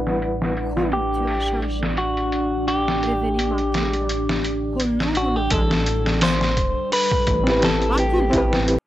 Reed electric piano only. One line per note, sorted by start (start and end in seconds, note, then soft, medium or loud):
0.00 5.48 G3 medium
0.00 5.45 E4 medium
0.00 5.49 B4 medium
0.00 5.46 F#5 medium
7.44 8.28 C4 medium
7.44 8.29 E4 medium
7.49 8.30 G4 medium
7.49 8.32 B4 medium
8.30 8.79 C4 medium
8.30 8.79 E4 medium
8.35 8.79 G4 medium
8.35 8.79 B4 medium